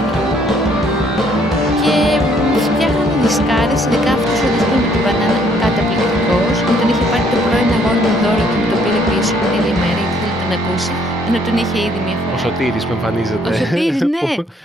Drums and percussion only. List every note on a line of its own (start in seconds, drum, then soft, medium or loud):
0.14 kick loud
0.14 open hi-hat medium
0.31 kick medium
0.48 snare loud
0.48 open hi-hat medium
0.66 kick loud
0.83 kick loud
0.83 open hi-hat medium
1.00 kick medium
1.18 snare loud
1.18 open hi-hat medium
1.52 kick loud
1.52 crash loud
1.69 kick medium
1.86 snare loud
1.86 open hi-hat medium
2.03 kick loud
2.20 kick loud
2.20 open hi-hat medium
2.37 kick medium
2.55 snare loud
2.55 open hi-hat medium
2.89 kick loud
2.89 open hi-hat medium
3.06 kick loud
3.23 snare loud
3.23 open hi-hat medium
3.40 kick loud
3.57 kick loud
3.57 open hi-hat medium
3.75 kick medium
3.92 snare loud
3.92 open hi-hat medium
4.09 kick loud
4.26 crash loud
4.43 kick medium
4.59 snare loud
4.59 open hi-hat medium
4.77 kick loud
4.95 kick loud
4.95 open hi-hat medium
5.12 kick medium
5.29 snare loud
5.29 open hi-hat medium
5.64 kick loud
5.64 open hi-hat medium
5.81 kick medium
5.98 snare loud
5.98 open hi-hat medium
6.15 kick medium
6.33 kick loud
6.33 open hi-hat medium
6.50 kick medium
6.67 snare loud
6.67 open hi-hat medium
7.01 kick loud
7.01 crash loud
7.18 kick medium
7.35 snare loud
7.35 open hi-hat medium
7.52 kick loud
7.69 kick loud
7.69 open hi-hat medium
7.87 kick medium
8.03 snare loud
8.03 open hi-hat medium
8.38 kick loud
8.38 snare medium
8.73 snare medium
8.91 snare medium
9.07 kick loud
9.07 snare medium
9.42 snare loud
9.59 snare medium
9.76 kick loud
9.76 open hi-hat medium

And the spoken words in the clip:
Οκ. Και μ, φτιάχνανε δισκάρες, ειδικά αυτός ο δίσκος με την μπανάνα καταπληκτικός. Μου τον είχε πάρει το πρώην αγόρι μου δώρο και μου το πήρε πίσω την ίδια μέρα γιατί θέλει να τον ακούσει. Ενώ τον είχε ήδη μία φορά. Ο Σωτήρης που εμφανίζεται. Ο Σωτήρης, ναι. Που-